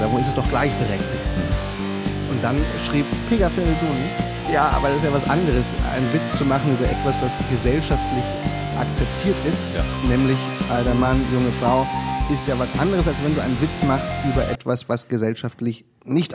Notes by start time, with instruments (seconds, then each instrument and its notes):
Already playing: fingered electric bass G1, overdriven electric guitar G2 D3 G3 A#3, distorted electric guitar G2 D3 G3, electric slide guitar G5
0.19 fingered electric bass G1, tambourine, crash
0.34 snare
0.44 fingered electric bass G1, overdriven electric guitar G2 D3 G3, distorted electric guitar G2 D3 G3, electric slide guitar F5, kick, crash
0.72 fingered electric bass G1, tambourine, crash
0.98 fingered electric bass C2, electric slide guitar C5, snare, tambourine, crash
1.26 fingered electric bass G1, electric slide guitar D5, kick, tambourine, crash
1.51 fingered electric bass G1, overdriven electric guitar G2 D3 G3, kick, tambourine, crash
1.79 fingered electric bass G2, tambourine, crash
2.05 fingered electric bass G1, snare, tambourine, crash
2.32 fingered electric bass G2, tambourine, crash
2.57 fingered electric bass A#1, overdriven electric guitar A#2 F3 A#3, distorted electric guitar A#2 F3 A#3, electric slide guitar D5, kick, tambourine, crash
2.85 tambourine, crash
3.11 fingered electric bass G#1, snare, tambourine, crash
3.39 fingered electric bass A#1, kick, tambourine, crash
3.65 fingered electric bass A#1, overdriven electric guitar A#2 F3 A#3, electric slide guitar F5, kick, tambourine, crash
3.92 electric slide guitar F5, tambourine, crash
4.18 fingered electric bass A#1, snare, tambourine, crash
4.45 fingered electric bass A#1, electric slide guitar G5, tambourine, crash
4.61 snare
4.71 fingered electric bass A#1, overdriven electric guitar A#2 F3 A#3, distorted electric guitar A#2 F3 A#3, electric slide guitar A#5, kick, tambourine, crash
4.98 fingered electric bass A#1, electric slide guitar F5, tambourine, crash
5.25 fingered electric bass D#2, snare, tambourine, crash
5.52 fingered electric bass A#1, kick, tambourine, crash
5.78 fingered electric bass A#1, overdriven electric guitar A#2 F3 A#3, kick, tambourine, crash
6.02 fingered electric bass A#2, electric slide guitar D5, crash
6.06 tambourine
6.30 fingered electric bass A#1, electric slide guitar F5, tambourine, crash
6.34 snare
6.59 fingered electric bass A#2, tambourine, crash
6.73 snare
6.84 fingered electric bass G1, overdriven electric guitar G2 D3 G3, distorted electric guitar G2 D3 G3, electric slide guitar G5, kick, tambourine, crash
7.12 tambourine, crash
7.39 fingered electric bass F1, snare, tambourine, crash
7.65 fingered electric bass G1, kick, tambourine, crash
7.91 fingered electric bass G1, overdriven electric guitar G2 D3 G3, electric slide guitar G5, kick, tambourine, crash
8.16 electric slide guitar D5, tambourine, crash
8.43 fingered electric bass G1, electric slide guitar F5, snare, tambourine, crash
8.71 fingered electric bass D2, tambourine, crash
8.86 snare
8.97 fingered electric bass C2, overdriven electric guitar C3 G3 C4, distorted electric guitar C3 G3 C4, electric slide guitar C5, kick, tambourine, crash
9.25 fingered electric bass C2, tambourine, crash
9.52 fingered electric bass F2, snare, tambourine, crash
9.79 fingered electric bass C2, lead electric guitar D#5, kick, tambourine, crash
9.94 lead electric guitar C5
10.05 fingered electric bass C2, overdriven electric guitar C3 G3 C4, lead electric guitar D#5, kick, tambourine, crash
10.20 lead electric guitar D#5
10.33 fingered electric bass C3, lead electric guitar C5, tambourine, crash
10.48 lead electric guitar D#5
10.60 fingered electric bass C2, lead electric guitar D#5, snare, tambourine, crash
10.86 fingered electric bass C3, lead electric guitar C5, kick, tambourine
11.00 floor tom
11.12 fingered electric bass C2, distorted electric guitar C3 D#3 G3 C4 G4, overdriven electric guitar C3 G3 C4, kick, open hi-hat
11.25 distorted electric guitar G3 C4 G4
11.38 fingered electric bass C2, distorted electric guitar D#3 G3 C4 G4
11.52 distorted electric guitar G3 C4 G4
11.65 fingered electric bass C2, distorted electric guitar C3 D#3 G3 C4 G4, electric slide guitar A#5, snare, open hi-hat
11.81 electric slide guitar G5
11.92 fingered electric bass C2, distorted electric guitar D#3 G3 C4 G4, electric slide guitar A#5
12.05 distorted electric guitar G3 C4 G4, electric slide guitar G5
12.20 fingered electric bass C2, electric slide guitar C6, kick, open hi-hat
12.32 distorted electric guitar G3 C4 G4
12.45 fingered electric bass C2, overdriven electric guitar C3 G3 C4, distorted electric guitar D#3 G3 C4 G4
12.72 fingered electric bass C2, distorted electric guitar C3 D#3 G3 C4 G4, overdriven electric guitar C3 G3 C4, snare, open hi-hat
13.00 fingered electric bass F1, overdriven electric guitar F2 C3 F3, distorted electric guitar F3 A3 C4 F4, kick
13.12 distorted electric guitar A3 C4 F4
13.26 fingered electric bass F1, distorted electric guitar F3 A3 C4 F4, open hi-hat
13.39 distorted electric guitar A3 C4 F4
13.53 fingered electric bass F1, distorted electric guitar F3 A3 C4 F4
13.66 distorted electric guitar A3 C4 F4
13.80 fingered electric bass F1, distorted electric guitar F3 A3 C4 F4, electric slide guitar F5, snare, open hi-hat
13.97 electric slide guitar D#5
14.06 fingered electric bass F1, distorted electric guitar F3 A3 C4 F4
14.11 electric slide guitar F5
14.21 distorted electric guitar A3 C4 F4, electric slide guitar F5
14.34 fingered electric bass F1, overdriven electric guitar F2 C3 F3, kick, open hi-hat
14.38 electric slide guitar D#5
14.48 distorted electric guitar A3 C4 F4, electric slide guitar F5